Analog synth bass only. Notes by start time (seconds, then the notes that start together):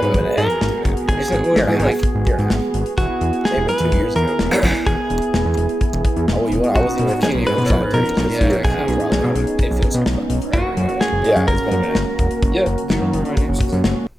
0.02 G#2
0.14 G#1
0.38 G#2
0.61 G#1
0.85 F#1
1.09 G#1
1.32 G#1
1.56 G#1
1.68 G#2
1.79 G#1
2.15 G#1
2.38 G#2
2.50 G#1
2.74 G#1
2.98 E1
3.21 E2
3.57 E1
3.80 E2
3.92 E1
4.16 E2
4.39 E1
4.63 F#1
4.87 E1
5.10 E1
5.34 E1
5.46 E2
5.57 E1
5.93 E1
6.16 E2
6.28 E1
6.52 E1
6.76 B1
6.99 B2
7.35 B1
7.58 B2
7.70 B1
7.94 B2
8.17 B1
8.41 A#1
8.64 B1
8.88 B1
9.12 B1
9.23 B2
9.35 B1
9.71 B1
9.94 B2
10.06 B1
10.30 B1
10.53 F#1
10.77 F#2
11.13 F#1
11.36 F#2
11.48 F#1
11.72 F#2
11.95 F#1
12.19 E1
12.43 F#1
12.66 F#1
12.90 F#1
13.02 F#2
13.13 F#1
13.49 F#1
13.72 F#2
13.84 F#1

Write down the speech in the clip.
It's been a minute. It ain't been two and a half years. It's been- year and a been half. like- year and a half. It ain't been two years ago, bro. oh, you? Want? I wasn't even working at Boomshine remember. two years ago. Yeah, a year and a half, even probably. I don't know. It feels like fucking forever ago. Yeah, But, yeah. It's been a minute. Yeah, do you remember my name? So I was like, oh,